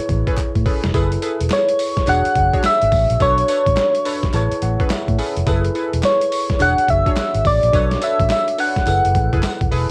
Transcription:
Already playing: tine electric piano E4 G#4 B4 C#5, soft synth lead C#5
0.09 fingered electric bass A1, kick, closed hi-hat
0.27 analog polysynth C#4 G#4 A4 B4, kick, closed hi-hat
0.37 kick, clap, closed hi-hat
0.55 fingered electric bass A2, kick, closed hi-hat
0.66 analog polysynth C#4 G#4 A4 B4, kick, open hi-hat
0.84 fingered electric bass F1, snare, closed hi-hat
0.94 fingered electric bass F#1, tine electric piano E4 G#4 A4 B4, analog polysynth E4 G#4 A4 B4, kick, closed hi-hat, tambourine
1.12 closed hi-hat
1.22 analog polysynth E4 G#4 A4 B4, closed hi-hat, tambourine
1.40 fingered electric bass E1, closed hi-hat
1.50 soft synth lead C#5, snare, clap, closed hi-hat, tambourine
1.68 closed hi-hat
1.79 open hi-hat, tambourine
1.97 kick, snare, closed hi-hat
2.07 fingered electric bass E1, analog polysynth D4 F#4 G#4 C#5, tine electric piano D4 F#4 G#4 C#5, soft synth lead F#5, clap, closed hi-hat, tambourine
2.25 muted fingered electric bass stroke, closed hi-hat
2.35 fingered electric bass F#1, kick, closed hi-hat
2.53 analog polysynth D4 F#4 G#4 C#5, kick, closed hi-hat
2.64 soft synth lead E5, snare, clap, closed hi-hat, tambourine
2.82 fingered electric bass G#1, closed hi-hat
2.92 fingered electric bass A1, kick, open hi-hat, tambourine
3.10 fingered electric bass A#1, closed hi-hat
3.20 fingered electric bass B1, tine electric piano D4 F#4 A4 C#5, analog polysynth D4 A4 B4 C#5, soft synth lead C#5, kick, closed hi-hat, tambourine
3.38 closed hi-hat
3.48 analog polysynth D4 A4 B4 C#5, closed hi-hat, tambourine
3.67 fingered electric bass A1, kick, closed hi-hat
3.77 snare, clap, closed hi-hat, tambourine
3.95 closed hi-hat
4.05 analog polysynth D4 A4 B4 C#5, tine electric piano B5, open hi-hat, tambourine
4.23 kick, snare, closed hi-hat
4.33 fingered electric bass A1, tine electric piano E4 G#4 B4 C#5 A5, clap, closed hi-hat, tambourine
4.52 closed hi-hat
4.62 fingered electric bass A1, tine electric piano F#5, closed hi-hat
4.80 analog polysynth C#4 G#4 A4 B4, kick, closed hi-hat
4.90 tine electric piano E5, snare, clap, closed hi-hat, tambourine
5.08 fingered electric bass A2, kick, closed hi-hat
5.19 analog polysynth C#4 G#4 A4 B4, open hi-hat, tambourine
5.37 fingered electric bass F1, closed hi-hat
5.46 fingered electric bass F#1, tine electric piano E4 G#4 A4 B4, analog polysynth E4 G#4 A4 B4, kick, closed hi-hat, tambourine
5.65 closed hi-hat
5.75 analog polysynth E4 G#4 A4 B4, closed hi-hat, tambourine
5.93 fingered electric bass E1, closed hi-hat
6.03 soft synth lead C#5, snare, clap, closed hi-hat, tambourine
6.21 closed hi-hat
6.32 open hi-hat, tambourine
6.50 kick, snare, closed hi-hat
6.59 fingered electric bass E1, tine electric piano D4 F#4 G#4 C#5, analog polysynth D4 F#4 G#4 C#5, soft synth lead F#5, clap, closed hi-hat, tambourine
6.78 muted fingered electric bass stroke, closed hi-hat
6.88 fingered electric bass F#1, soft synth lead E5, kick, closed hi-hat
7.06 analog polysynth D4 F#4 G#4 C#5, kick, closed hi-hat
7.17 snare, clap, closed hi-hat, tambourine
7.34 fingered electric bass G#1, closed hi-hat
7.45 fingered electric bass A1, soft synth lead D5, kick, open hi-hat, tambourine
7.63 fingered electric bass A#1, closed hi-hat
7.73 fingered electric bass B1, tine electric piano D4 F#4 A4 C#5, analog polysynth D4 A4 B4 C#5, kick, closed hi-hat, tambourine
7.91 snare, closed hi-hat
8.01 analog polysynth D4 A4 B4 C#5, soft synth lead E5, closed hi-hat, tambourine
8.19 fingered electric bass A1, kick, closed hi-hat
8.30 soft synth lead E5, snare, clap, closed hi-hat, tambourine
8.48 closed hi-hat
8.58 analog polysynth D4 A4 B4 C#5, soft synth lead F#5, open hi-hat, tambourine
8.76 kick, snare, closed hi-hat
8.86 fingered electric bass F#1, tine electric piano E4 G#4 A4 B4, clap, closed hi-hat, tambourine
9.04 fingered electric bass F#1, closed hi-hat
9.15 fingered electric bass A1, kick, closed hi-hat
9.33 fingered electric bass F#1, analog polysynth E4 G#4 A4 B4, kick, closed hi-hat
9.43 snare, clap, closed hi-hat, tambourine
9.61 fingered electric bass D#1, kick, closed hi-hat
9.71 fingered electric bass E1, analog polysynth E4 G#4 A4 B4, open hi-hat, tambourine

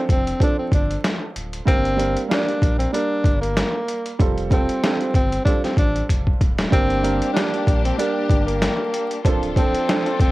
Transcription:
Already playing: grand piano F3 C4 D4 A4
0.09 sub bass F1, tenor saxophone C4, kick, closed hi-hat
0.27 closed hi-hat
0.40 grand piano F3 C4 D4 A4, tenor saxophone D4, kick, closed hi-hat
0.58 tenor saxophone C4
0.72 sub bass G1, tenor saxophone D4, kick, closed hi-hat
0.91 closed hi-hat
1.04 snare, closed hi-hat
1.36 sub bass D1, closed hi-hat
1.53 closed hi-hat
1.65 sub bass G1, grand piano G3 A#3 D4 A#4, tenor saxophone C4, kick, closed hi-hat
1.85 closed hi-hat
1.97 grand piano G3 A#3 D4 A#4, closed hi-hat
2.17 closed hi-hat
2.29 grand piano G3 A#3 D4 A#4, tenor saxophone D4, snare, closed hi-hat
2.48 closed hi-hat
2.62 sub bass A#1, kick, closed hi-hat
2.79 tenor saxophone C4, closed hi-hat
2.92 grand piano G3 A#3 D4 A#4, tenor saxophone D4, closed hi-hat
3.24 sub bass G1, kick, closed hi-hat
3.41 tenor saxophone A#3, closed hi-hat
3.57 snare, closed hi-hat
3.88 closed hi-hat
4.06 closed hi-hat
4.19 sub bass F1, grand piano G3 C4 F4 A4, kick, closed hi-hat
4.38 closed hi-hat
4.50 grand piano G3 C4 F4 A4, tenor saxophone C4, kick, closed hi-hat
4.69 closed hi-hat
4.83 grand piano G3 C4 F4 A4, snare, closed hi-hat
5.01 closed hi-hat
5.14 sub bass G1, tenor saxophone C4, kick, closed hi-hat
5.32 closed hi-hat
5.45 grand piano G3 C4 F4 A4, tenor saxophone D4, kick, closed hi-hat
5.64 tenor saxophone C4, snare, closed hi-hat
5.77 sub bass A1, tenor saxophone D4, kick, closed hi-hat
5.96 closed hi-hat
6.09 sub bass F1, kick, closed hi-hat
6.27 kick
6.41 sub bass D1, kick, closed hi-hat
6.58 snare, closed hi-hat
6.70 sub bass G1, grand piano G3 A#3 D4 A#4, string section A#3 D4 G4, tenor saxophone C4, kick, closed hi-hat
6.90 closed hi-hat
7.02 grand piano G3 A#3 D4 A#4, closed hi-hat
7.22 closed hi-hat
7.33 grand piano G3 A#3 D4 A#4, tenor saxophone D4, snare, closed hi-hat
7.54 closed hi-hat
7.67 sub bass A#1, kick, closed hi-hat
7.84 tenor saxophone C4, closed hi-hat
7.98 grand piano G3 A#3 D4 A#4, tenor saxophone D4, closed hi-hat
8.29 sub bass G1, kick, closed hi-hat
8.46 tenor saxophone A#3, closed hi-hat
8.62 snare, closed hi-hat
8.94 closed hi-hat
9.11 closed hi-hat
9.23 sub bass D1, grand piano F3 C4 D4, string section D4 F4 A4, kick, closed hi-hat
9.27 grand piano A4
9.43 closed hi-hat
9.56 grand piano F3 C4 D4 A4, tenor saxophone C4, kick, closed hi-hat
9.74 closed hi-hat
9.88 grand piano F3 C4 D4 A4, snare, closed hi-hat
10.06 closed hi-hat
10.20 sub bass F1, tenor saxophone C4, kick, closed hi-hat

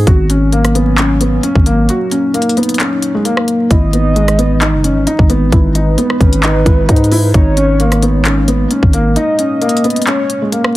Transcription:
0.07 808-style bass G#1, analog synth pad F#3 A#3 C#4, felt piano F#4, kick, closed hi-hat
0.30 felt piano C#4, closed hi-hat
0.52 felt piano A#3, closed hi-hat
0.65 cross-stick, closed hi-hat
0.75 felt piano B3, closed hi-hat
0.98 felt piano C#4, clap, closed hi-hat
1.21 felt piano B3, closed hi-hat
1.43 felt piano C#4, closed hi-hat
1.55 808-style bass G#1, kick
1.66 felt piano A#3, closed hi-hat
1.89 analog synth pad D#4, felt piano F#4, closed hi-hat
2.11 felt piano C#4, closed hi-hat
2.34 felt piano A#3, closed hi-hat
2.42 closed hi-hat
2.49 closed hi-hat
2.57 felt piano B3, closed hi-hat
2.63 closed hi-hat
2.69 closed hi-hat
2.74 closed hi-hat
2.80 felt piano C#4, clap, closed hi-hat
3.02 closed hi-hat
3.15 felt piano G#3
3.25 felt piano A#3, closed hi-hat
3.37 cross-stick
3.48 closed hi-hat
3.70 808-style bass G#1, analog synth pad E3 G#3 D#4, felt piano E4, soft synth lead D#5, kick, closed hi-hat
3.93 felt piano B3, closed hi-hat
4.16 felt piano G#3, closed hi-hat
4.28 cross-stick, closed hi-hat
4.38 felt piano B3, closed hi-hat
4.61 felt piano D#4, clap, closed hi-hat
4.74 808-style bass F#1
4.84 felt piano C#4, closed hi-hat
4.90 808-style bass G#1
5.07 felt piano D#4, closed hi-hat
5.19 808-style bass G#1, kick
5.30 felt piano B3, closed hi-hat
5.52 808-style bass G#1, felt piano E4, soft synth lead B4, kick, closed hi-hat
5.75 felt piano D#4, closed hi-hat
5.98 felt piano B3, closed hi-hat
6.10 cross-stick
6.21 808-style bass G#1, felt piano C#4, kick, closed hi-hat
6.33 closed hi-hat
6.43 felt piano D#4, clap, closed hi-hat
6.65 808-style bass G#1, felt piano E4, kick, closed hi-hat
6.89 808-style bass G#2, felt piano D#4, kick, closed hi-hat
6.96 closed hi-hat
7.04 closed hi-hat
7.12 felt piano E4, open hi-hat
7.34 808-style bass G#1, analog synth pad A#3, felt piano D#4, soft synth lead C#5, kick, closed hi-hat
7.57 felt piano C#4, closed hi-hat
7.80 felt piano A#3, closed hi-hat
7.92 cross-stick, closed hi-hat
8.02 felt piano B3, closed hi-hat
8.25 felt piano C#4, clap, closed hi-hat
8.48 felt piano B3, closed hi-hat
8.71 felt piano C#4, closed hi-hat
8.83 808-style bass G#1, kick
8.93 felt piano A#3, closed hi-hat
9.16 analog synth pad C#4, felt piano D#4, soft synth lead D#5, closed hi-hat
9.39 felt piano C#4, closed hi-hat
9.61 felt piano A#3, closed hi-hat
9.69 closed hi-hat
9.77 closed hi-hat
9.84 felt piano B3, closed hi-hat
9.90 closed hi-hat
9.96 closed hi-hat
10.02 closed hi-hat
10.07 felt piano C#4, soft synth lead C#5, clap, closed hi-hat
10.30 closed hi-hat
10.42 felt piano G#3
10.52 felt piano A#3, closed hi-hat
10.64 cross-stick

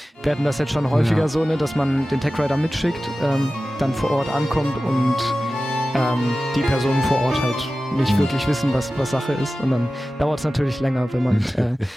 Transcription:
0.16 cello A#2, viola C#3, violin F4 F5
0.28 viola F3
0.39 viola A#3
0.51 viola C#4
0.62 viola A#3, violin A#4 A#5
0.74 viola F3
0.85 cello D#2, viola F#3, violin G#4 G#5
0.96 viola A#3
1.08 viola D#4
1.19 viola F#4
1.30 viola D#4, violin F#4 F#5
1.42 viola A#3
1.52 cello F2, viola F3, violin F4 F5
1.65 viola A3
1.76 viola C4
1.87 viola D#4
1.97 viola C4, violin A4 A5
2.09 viola A3
2.19 viola F3, violin A4 A5
2.31 viola A3
2.43 viola C4
2.54 viola D#4
2.64 viola C4
2.76 viola A3
2.86 cello A#2, viola C#3, violin A#4 A#5
2.97 viola F3
3.09 viola A#3
3.20 viola C#4
3.30 viola A#3, violin D#5 D#6
3.42 viola F3
3.53 cello A2, viola A3, violin C#5 C#6
3.64 viola C4
3.76 viola D#4
3.86 viola F#4
3.97 viola D#4, violin C5 C6
4.08 viola C4
4.19 cello A#2, viola F3, violin A#4 A#5
4.30 viola A#3
4.41 viola C#4
4.52 viola F4
4.63 viola C#4, violin C#5 C#6
4.75 viola A#3
4.85 viola F3, violin C#5 C#6
4.97 viola A#3
5.08 viola C#4
5.20 viola F4
5.30 viola C#4
5.41 viola A#3
5.51 cello C3, violin A4 A5
5.95 viola D#4, violin C5 C6
6.17 cello C#3, violin A#4 A#5
6.62 viola F4, violin G#4 G#5
6.85 cello C3, violin A4 A5
7.30 viola D#4, violin D5 D6
7.52 cello C3, violin C5 C6
7.98 viola D#4, violin A4 A5
8.21 cello A#2, viola C#4, violin F4 F5
8.67 violin A#4 A#5
8.90 cello D#3, viola F4, violin A4 A5
9.38 violin F4 F5
9.63 cello C#3, viola A#3, violin C#4 C#5
10.36 viola A#3
10.61 viola C#4
10.85 viola C4
11.09 cello A#2, viola F4, violin C#5
11.20 violin F5
11.32 violin A#5

